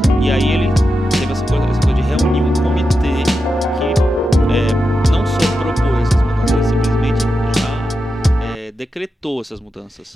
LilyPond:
<<
  \new Staff \with { instrumentName = "Tine electric piano" } { \time 6/8 \key fis \phrygian \tempo 4. = 56 << { r2. | r4. r16 <c'' eis''>16 <c'' fis''>16 <gis' d''>16 <fis' c''>16 <eis' ais'>16~ | <eis' ais'>16 r2 r8. | r2. | } \\ { <gis ais cis' dis' fis'>2. | <ais c' d' eis' fis'>2. | <a bes c' d' f' a'>2. | <bes cis' e' g' a'>2. | } >> }
  \new Staff \with { instrumentName = "Accordion" } { \time 6/8 \key fis \phrygian << { fis'2. | d'2. | f'2. | g'2. | } \\ { r2. | fis2. | a'2.~ | a'2. | } >> }
  \new Staff \with { instrumentName = "Accordion" } { \clef bass \time 6/8 \key fis \phrygian << { <gis ais>2.~ | <gis ais>2.~ | <gis ais>2.~ | <gis ais>2. | } \\ { dis2. | c2.~ | c2. | cis2. | } >> }
  \new Staff \with { instrumentName = "Fretless electric bass" } { \clef bass \time 6/8 \key fis \phrygian fis,,2 ais,,8 cis,8 | d,2. | g,,2 a,,8 gis,,8 | a,,2. | }
  \new DrumStaff \with { instrumentName = "Drums" } \drummode { \time 6/8 <hh bd>8 hh8 <hh bd>8 <hh sn>8 hh8 <hh bd>8 | hh8 hh8 <hh bd>8 <hh sn>8 hh8 <hh bd>8 | <hh bd>8 hh8 <hh bd>8 <hh sn>8 hh8 <hh bd>8 | hh8 hh8 hh8 <hh sn>8 hh8 <hh bd>8 | }
>>